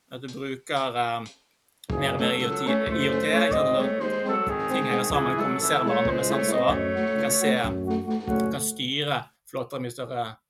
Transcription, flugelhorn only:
1.91 G#4
2.19 A4
2.40 A4
2.67 C#5
2.90 C5
3.34 C#5
3.53 D#5
3.79 C#5
4.01 C5
4.28 A4
4.49 G#4
5.13 G#4
5.40 A4
5.60 A4
5.88 C#5
6.09 C5
6.33 C#5
6.53 D#5
6.71 C#5
8.28 F#5

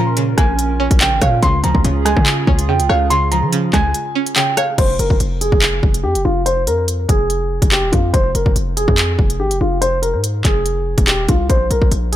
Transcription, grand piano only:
Already playing: A#5
0.38 G#5
1.01 G5
1.22 F5
1.43 C6
1.64 A#5
2.05 G#5
2.69 G5
2.89 F5
3.10 C6
3.31 A#5
3.73 G#5
4.36 G5
4.57 F5
4.79 C5
5.00 A#4
5.41 G#4
6.03 G4
6.25 F4
6.46 C5
6.67 A#4
7.09 G#4
7.72 G4
7.92 F4
8.13 C5
8.35 A#4
8.77 G#4
9.40 G4
9.61 F4
9.81 C5
10.02 A#4
10.45 G#4
11.07 G4
11.29 F4
11.50 C5
11.71 A#4
12.12 G#4

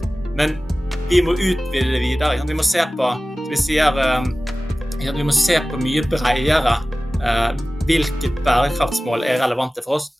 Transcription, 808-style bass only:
0.03 F1
0.70 F1
1.14 F1
1.81 C2
3.59 D#1
4.25 D#1
4.70 D#1
6.03 D#1
6.47 D#1
6.70 D#1
7.14 F1
7.81 F1
8.25 F1

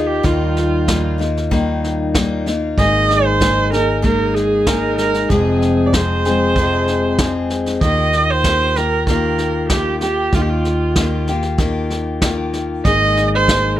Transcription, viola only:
0.07 G4
0.25 F4
2.79 D#5
3.25 C5
3.73 A#4
4.05 A#4
4.34 G#4
4.67 A#4
4.98 A#4
5.32 G#4
5.87 D5
5.94 C5
7.83 D#5
8.31 C5
8.78 A#4
9.09 A#4
9.69 G4
10.02 G4
10.35 F4
10.42 G4
10.50 F4
12.85 D#5
13.35 C5

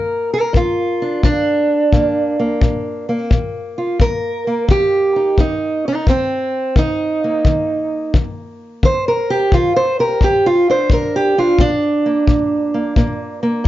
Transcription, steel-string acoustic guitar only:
Already playing: A#2 A#3 A#4
0.34 A#4
0.53 A#2 F4
1.02 D4
1.23 A#2 D4
1.92 A#2 A#3
2.39 A#3
2.61 A#2
3.09 A#3
3.30 A#2
3.78 F4
3.99 A#2 A#4
4.47 A#3
4.68 D#3 G4
5.16 D#4
5.38 D#3 D#4
5.88 D#4
6.07 D#3 C4
6.76 D#3 D#4
7.24 A#3
7.46 D#3
8.14 D#3
8.83 D#3 C5
9.08 A#4
9.30 G4
9.54 D#3 F4
9.76 C5
9.99 G4 A#4
10.22 A#2 G4
10.46 F4
10.70 D4 C5
10.91 A#2 A#4
11.16 G4
11.38 D4 F4
11.59 A#2 D4
12.06 A#3
12.27 A#2
12.74 A#3
12.96 A#2 A#3
13.43 A#3
13.64 A#2

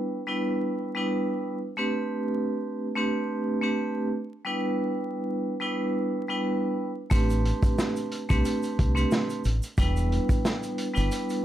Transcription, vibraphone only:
Already playing: G3 B3 D4 E4 B4
0.27 G3 B3 D4 E4 B4
0.95 G3 B3 D4 E4 B4
1.77 A3 C4 D4 G4 B4
2.95 A3 C4 D4 G4 B4
3.62 A3 C4 D4 G4 B4
4.45 G3 B3 D4 E4 B4
5.60 G3 B3 D4 E4 B4
6.29 G3 B3 D4 E4 B4
7.10 A3 C4 D4 G4 B4
8.29 A3 C4 D4 G4 B4
8.95 A3 C4 D4 G4 B4
9.78 G3 B3 D4 E4 B4
10.93 G3 B3 D4 E4 B4

